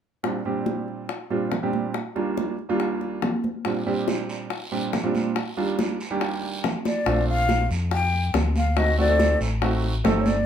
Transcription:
0.23 grand piano A#2 G3 C4 D4 F4, high bongo, high conga
0.45 grand piano A#2 G3 C4 D4 G4, high conga
0.66 high bongo, high conga
0.88 high conga
1.09 high bongo, high conga
1.30 grand piano A#2 G3 C4 D4 F4, high conga
1.52 high bongo, low bongo, high conga
1.63 grand piano A#2 G3 C4 D4 G4
1.73 high conga
1.94 high bongo, high conga
2.15 grand piano D#2 G3 A#3 D4 F4, high bongo, high conga
2.37 high bongo, high conga
2.59 high conga
2.69 grand piano D#2 G3 A#3 D4 F4
2.80 high bongo, high conga
3.01 high bongo, high conga
3.22 high bongo, low bongo, high conga
3.44 high bongo, high conga
3.65 grand piano A#2 G3 C4 D4 F4, high bongo, high conga, long guiro
3.86 grand piano A#2 G3 C4 D4 G4, high conga
4.08 high bongo, high conga, short guiro
4.29 high conga, short guiro
4.50 high bongo, high conga, long guiro
4.71 grand piano A#2 G3 C4 D4 G4, high conga
4.93 high bongo, low bongo, high conga, short guiro
5.03 grand piano A#2 G3 C4 D4 F4
5.15 high conga, short guiro
5.36 high bongo, high conga, long guiro
5.57 grand piano D#2 G3 A#3 D4 F4, high bongo, high conga
5.79 high bongo, high conga, short guiro
6.00 high conga, short guiro
6.10 grand piano D#2 G3 A#3 D4 G4
6.21 high bongo, high conga, long guiro
6.43 high bongo, high conga
6.64 high bongo, low bongo, high conga, short guiro
6.85 flute D5, high bongo, high conga, short guiro
7.06 fingered electric bass A#1, grand piano A3 C4 D4 F4, high bongo, high conga, long guiro
7.28 flute F5, high conga
7.49 high bongo, high conga, short guiro
7.70 fingered electric bass F2, high conga, short guiro
7.91 flute G5, high bongo, high conga, long guiro
8.13 high conga
8.34 fingered electric bass D2, high bongo, low bongo, high conga, short guiro
8.56 flute F5, high conga, short guiro
8.77 grand piano A3 C4 D#4 F#4, flute D#5, high bongo, high conga, long guiro
8.98 grand piano A3 C4 D#4 F#4, flute D5, high bongo, high conga
9.09 grand piano A3 C4 D#4 A4
9.19 high bongo, high conga, short guiro
9.40 fingered electric bass A1, high conga, short guiro
9.62 grand piano A3 C4 D#4 F#4, high bongo, high conga, long guiro
9.84 high bongo, high conga
10.04 fingered electric bass G1, grand piano A3 C4 D#4 A4, high bongo, low bongo, high conga, short guiro
10.20 flute C#5
10.26 flute D5, high bongo, high conga, short guiro

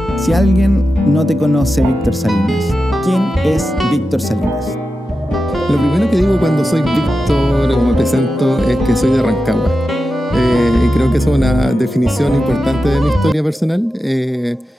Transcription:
Already playing: tenor saxophone A4
0.08 upright bass C2, nylon-string guitar C3 E3 A#3 D4
0.30 upright bass C2, nylon-string guitar E3 A#3 D4
0.95 upright bass G2, nylon-string guitar G2 E3 A#3 D4
1.40 nylon-string guitar E3 A#3 D4
1.61 upright bass C2
1.78 grand piano A4 E5
1.82 upright bass F2, nylon-string guitar F2 E3 A3 C4, grand piano C5 F5
2.04 upright bass F2
2.26 nylon-string guitar E3 A3 C4, tenor saxophone B4
2.49 tenor saxophone G#4
2.69 upright bass C2, nylon-string guitar C3, tenor saxophone A4
2.89 nylon-string guitar E3 A3 C4, tenor saxophone G4, grand piano A4 C5 E5 F5
3.15 tenor saxophone E4
3.34 upright bass F2, nylon-string guitar E3 A3 C4, tenor saxophone C#4
3.53 upright bass F#2, nylon-string guitar F#2, grand piano E4 A4
3.57 tenor saxophone D4, grand piano C5 F#5
3.77 upright bass F#2, tenor saxophone F#4
4.22 nylon-string guitar A3 D#4 G4
4.41 upright bass B1, nylon-string guitar B2, grand piano D#4 A4 B4
4.47 grand piano G5
4.66 nylon-string guitar A3 D#4 G4
5.09 upright bass D2
5.28 upright bass E2, nylon-string guitar E3 B3 D4 G4, grand piano D4 G4
5.33 tenor saxophone G4, grand piano B4 E5
5.53 upright bass E2, tenor saxophone F4
5.75 nylon-string guitar B3 D4 G4, tenor saxophone E4
5.98 tenor saxophone C#4
6.18 upright bass B1, nylon-string guitar B2, tenor saxophone D4
6.39 nylon-string guitar B3 D4 G4, grand piano D4 G4 B4 E5
6.84 upright bass E2, nylon-string guitar F3 A3 D4, tenor saxophone E4
7.03 upright bass B1, nylon-string guitar B2, grand piano D4 A4 B4
7.08 tenor saxophone F4, grand piano F5
7.27 upright bass B1, tenor saxophone E4
7.52 tenor saxophone D4
7.70 tenor saxophone B3, nylon-string guitar C4 D4 G#4
7.90 upright bass E2, nylon-string guitar E3, grand piano D4 G#4 C5
7.95 tenor saxophone C4, grand piano E5
8.14 tenor saxophone E3, nylon-string guitar C4 D4 G#4
8.38 tenor saxophone G3
8.58 upright bass A#1, tenor saxophone C4
8.76 upright bass A1, nylon-string guitar A3 C4 G4 B4, grand piano C4 A4 B4
8.81 tenor saxophone B3, grand piano G5
9.01 upright bass A1, tenor saxophone C4
9.23 tenor saxophone A#3, nylon-string guitar C4 G4 B4
9.45 tenor saxophone B3
9.66 upright bass E2, nylon-string guitar E3, tenor saxophone C4
9.88 nylon-string guitar C4 G4 B4, tenor saxophone C#4
10.11 tenor saxophone D4
10.30 upright bass A1, nylon-string guitar B3 F4 A#4, tenor saxophone E4
10.51 upright bass C#2, nylon-string guitar C#3, grand piano D#4 A#4, tenor saxophone F4
10.56 grand piano F5
10.75 upright bass C#2
11.18 nylon-string guitar B3 F4 A#4
11.40 upright bass G#1, nylon-string guitar G#2
11.62 nylon-string guitar B3 F4 A#4
12.03 upright bass G2, tenor saxophone C#4, grand piano D#4 A#4 B4 F5
12.17 tenor saxophone A#3
12.24 upright bass C2, nylon-string guitar C3 E3 B3 D4, tenor saxophone B3, grand piano D4 B4
12.29 grand piano C4 E5
12.39 tenor saxophone C4
12.49 upright bass C2, tenor saxophone D4
12.63 tenor saxophone E4
12.71 nylon-string guitar E3 B3 D4, tenor saxophone E4
12.84 tenor saxophone G4
12.95 tenor saxophone B4
13.02 tenor saxophone D5
13.09 tenor saxophone C5
13.14 upright bass G2, nylon-string guitar G2, tenor saxophone B4
13.28 tenor saxophone C5

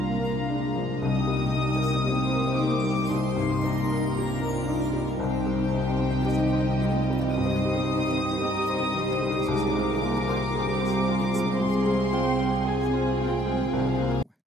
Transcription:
Already playing: grand piano C2 A#2 F3 D4 F4 A#4, cello section C2, harp C3 A#3 C4 D4 F4, viola section A#3, violin section F4 F5 A#5
0.20 harp D4, grand piano A#4
0.49 viola section G#3, harp C4, grand piano D4
0.75 grand piano F3, harp D4
1.02 grand piano C2, cello section C2, harp C3, viola section G3 D#4, violin section G4 D#5 D#6
1.27 grand piano G3, harp D#4
1.54 viola section G3, harp G3, grand piano D#4
1.80 harp D#4, grand piano A#4
2.05 harp A#3, viola section C4 D#4, grand piano G4, violin section G4 C5
2.32 harp D#4, grand piano A#4
2.58 harp G3, viola section A#3, grand piano D#4, violin section D6
2.84 grand piano G3, harp D#4
3.10 grand piano C2, harp C3, viola section D#4 G4, violin section C5 C6
3.36 grand piano G2, harp A#3
3.62 harp G3, grand piano D#4, violin section A#4
3.89 harp D#4, grand piano A#4
4.15 harp A#3, viola section D4 F4, grand piano G4, violin section G4 A#4 A#5
4.41 harp D#4, grand piano A#4
4.68 harp G3, grand piano D#4, violin section A#4
4.93 grand piano G3, harp D#4
5.20 grand piano C2, cello section C2, harp C3, viola section C4 D#4, violin section G4 C5 G5
5.46 grand piano G3, harp D#4
5.73 harp G3, viola section C4, grand piano D#4
5.99 harp D#4, grand piano C5
6.25 harp C4, viola section D#4, grand piano G4, violin section D#5
6.52 harp D#4, grand piano C5
6.81 harp G3, grand piano D#4, viola section F4
7.09 grand piano G3, harp D#4
7.36 grand piano G2, harp G3, viola section G4, violin section C5 D#5 D#6
7.64 grand piano G3, harp D#4
7.91 harp G3, grand piano D#4
8.16 harp D#4, grand piano C5
8.42 viola section G3, harp C4, grand piano G4, violin section A#4 D#5
8.69 harp D#4, grand piano C5
8.95 harp G3, grand piano D#4, violin section C5
9.22 grand piano G3, harp D#4
9.48 grand piano C2, cello section C2, harp C3, viola section G#3, violin section A#4 C5 D6
9.75 grand piano G#3, harp F4
10.02 harp G#3, viola section A#3, grand piano F4
10.29 harp F4, grand piano C5
10.55 harp C4, viola section C4 G4, grand piano G#4
10.81 harp F4, grand piano C5
11.08 harp G#3, grand piano F4, viola section F4
11.33 grand piano G#3, harp F4
11.59 grand piano C3, harp G#3, viola section G#4, violin section G#4 C6
11.86 grand piano G#3, harp F4
12.12 harp G#3, grand piano F4, viola section G5
12.39 harp F4, grand piano C5
12.66 harp C4, viola section F4, grand piano G#4, violin section G#5
12.93 harp F4, grand piano C5
13.20 harp G#3, grand piano F4, violin section G5
13.46 grand piano G#3, harp F4
13.73 grand piano C2, cello section C2, harp C3, viola section F4, violin section C5 F5
13.99 grand piano A#3, harp F4

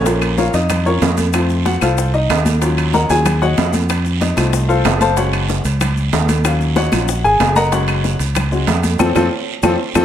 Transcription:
Already playing: fingered electric bass A#1
0.05 upright piano A#3 C#4 F4, high bongo, high conga, high timbale, long guiro, maracas
0.22 high bongo, high conga, high timbale, claves, maracas
0.38 upright piano F4 A#4 C#5 F5, high bongo, high conga, low timbale, short guiro, maracas
0.53 fingered electric bass F2, upright piano D#4 D#5, high bongo, high timbale, short guiro, maracas
0.70 high bongo, high conga, low conga, high timbale, long guiro, claves, maracas
0.86 upright piano C#4 F4 A#4 C#5, high conga, maracas
1.01 fingered electric bass F2, high bongo, low bongo, high conga, high timbale, low timbale, short guiro, maracas
1.17 high bongo, high conga, high timbale, short guiro, maracas
1.33 upright piano A3 C4 F4, high bongo, high conga, high timbale, long guiro, claves, maracas
1.50 high bongo, high conga, maracas
1.66 upright piano F#4 F#5, high bongo, high conga, high timbale, low timbale, short guiro, maracas
1.81 fingered electric bass C2, upright piano F4 A4 C5 F5, high bongo, high conga, high timbale, short guiro, claves, maracas
1.98 high bongo, high conga, long guiro, maracas
2.14 upright piano D#4 D#5, high conga, maracas
2.29 fingered electric bass D#2, high bongo, low bongo, high conga, high timbale, low timbale, short guiro, claves, maracas
2.46 high bongo, high conga, high timbale, short guiro, maracas
2.62 upright piano F#3 C#4 F4, high bongo, high conga, high timbale, long guiro, maracas
2.78 high bongo, high conga, high timbale, claves, maracas
2.94 upright piano A#4 D#5 F#5 A#5, high bongo, high conga, low timbale, short guiro, maracas
3.10 fingered electric bass D#2, upright piano F#3 C#4 F4 G#4 G#5, high bongo, high timbale, short guiro, maracas
3.25 high bongo, high conga, low conga, high timbale, long guiro, claves, maracas
3.42 upright piano F#4 C#5 D#5 F#5, high conga, low conga, maracas
3.57 fingered electric bass F2, high bongo, low bongo, high conga, high timbale, low timbale, short guiro, maracas
3.73 high bongo, high conga, high timbale, short guiro, maracas
3.89 high bongo, high conga, high timbale, long guiro, claves, maracas
4.05 high bongo, high conga, maracas
4.21 upright piano D#4 D#5, high bongo, high conga, high timbale, low timbale, short guiro, maracas
4.36 fingered electric bass C2, upright piano A3 C4 F4, high bongo, high conga, high timbale, short guiro, claves, maracas
4.53 high bongo, high conga, long guiro, maracas
4.69 upright piano F4 A4 C5 F5, high conga, maracas
4.85 fingered electric bass F#1, high bongo, low bongo, high conga, high timbale, low timbale, short guiro, claves, maracas
5.01 upright piano A4 C5 F5 A5, high bongo, high conga, high timbale, short guiro, maracas
5.16 upright piano G#3 C#4 F#4 C#5 F#5, high bongo, high timbale, long guiro, maracas
5.33 high bongo, high conga, high timbale, claves, maracas
5.49 high bongo, high conga, low timbale, short guiro, maracas
5.64 fingered electric bass C#2, high bongo, high timbale, short guiro, maracas
5.81 high bongo, high conga, low conga, high timbale, long guiro, claves, maracas
5.97 high conga, maracas
6.13 fingered electric bass D#2, high bongo, low bongo, high conga, high timbale, low timbale, short guiro, maracas
6.29 high bongo, high conga, high timbale, short guiro, maracas
6.44 upright piano F#3 C#4 F5, high bongo, high conga, high timbale, long guiro, claves, maracas
6.61 high bongo, high conga, maracas
6.76 upright piano F#4 C#5 D#5 F#5, high bongo, high conga, high timbale, low timbale, short guiro, maracas
6.92 fingered electric bass A#1, upright piano F#3 C#4 F4, high bongo, high conga, high timbale, short guiro, claves, maracas
7.08 high bongo, high conga, long guiro, maracas
7.24 fingered electric bass G#1, upright piano G#4 G#5, high conga, maracas
7.40 fingered electric bass F#1, high bongo, low bongo, high conga, high timbale, low timbale, short guiro, claves, maracas
7.56 upright piano A#4 D#5 F#5 A#5, high bongo, high conga, high timbale, short guiro, maracas
7.72 upright piano G#3 C#4 F#4 C#5 F#5, high bongo, high conga, high timbale, long guiro, maracas
7.88 high bongo, high conga, high timbale, claves, maracas
8.04 high bongo, high conga, low timbale, short guiro, maracas
8.19 fingered electric bass C#2, high bongo, high timbale, short guiro, maracas
8.35 high bongo, high conga, low conga, high timbale, long guiro, claves, maracas
8.52 upright piano G#3 C#4 F#4, high conga, maracas
8.67 fingered electric bass F2, high bongo, low bongo, high conga, high timbale, low timbale, short guiro, maracas
8.83 high bongo, high conga, high timbale, short guiro, maracas
8.99 fingered electric bass F2, upright piano C4 F4 A4, low bongo, high conga, high timbale, long guiro, claves, maracas
9.15 fingered electric bass F2, upright piano C4 F4 A4, low bongo, high conga, high timbale, long guiro, claves, maracas
9.63 fingered electric bass F2, upright piano C4 F4 A4, low bongo, high conga, high timbale, long guiro, claves, maracas
9.95 fingered electric bass F2, upright piano C4 F4 A4, low bongo, high conga, high timbale, long guiro, claves, maracas

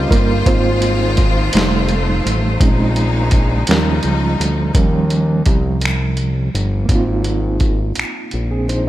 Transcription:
Already playing: string section C#3 G3 F4 C5, reed electric piano G3 C4 C#4 D#4 F4 D#5
0.11 analog synth bass G1, reed electric piano A#3 A#4, kick, closed hi-hat
0.46 analog synth bass G#1, string section D#3 G#3, reed electric piano A#3 C4 F4 C5, kick, closed hi-hat
0.82 closed hi-hat
1.17 kick, closed hi-hat
1.53 analog synth bass F1, reed electric piano G3 A3 D#4, string section A3, closed hi-hat
1.57 snare
1.89 closed hi-hat
2.26 analog synth bass A1, closed hi-hat
2.61 analog synth bass A#1, string section C#3 G#3 D#4, reed electric piano G#3 C4 C#4 D#4, kick, closed hi-hat
2.96 closed hi-hat
3.31 kick, closed hi-hat
3.67 analog synth bass D#2, string section F3 G3 D#4, reed electric piano F3 G3 C#4, closed hi-hat
3.71 snare
4.03 analog synth bass C#2, closed hi-hat
4.40 analog synth bass D2, closed hi-hat
4.75 analog synth bass D#2, reed electric piano F3 G3 C#4, kick, closed hi-hat
5.10 closed hi-hat
5.46 analog synth bass C2, kick, closed hi-hat
5.81 closed hi-hat
5.85 finger snap
6.17 closed hi-hat
6.55 analog synth bass G1, closed hi-hat
6.85 reed electric piano A#3 C4, kick, closed hi-hat
6.89 analog synth bass G#1, reed electric piano D#4
6.95 reed electric piano F4
7.24 closed hi-hat
7.60 kick, closed hi-hat
7.95 analog synth bass A#1, closed hi-hat
7.99 finger snap
8.31 analog synth bass A#1, closed hi-hat
8.51 reed electric piano C4 G#4
8.69 reed electric piano D#4 C5, closed hi-hat

